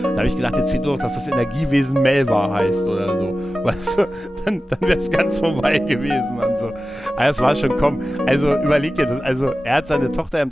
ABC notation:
X:1
M:4/4
L:1/16
Q:1/4=94
K:Blyd
V:1 name="Synth pluck"
c z2 d z2 f z c3 z c z d z | A z2 c z2 d z A3 z3 A z | c z2 d z2 f z c3 z c z d z | B2 z c z d d z d z2 c z2 B z |]
V:2 name="Marimba"
[F,CDA]3 [F,CDA] z8 z2 [F,CDA]2 | [F,CEA]3 [F,CEA] z8 z2 [F,CEA]2 | [G,DFB]3 [G,DFB] z8 z2 [G,DFB]2 | [F,B,DB]3 [F,B,DA] z8 z2 [F,B,DA]2 |]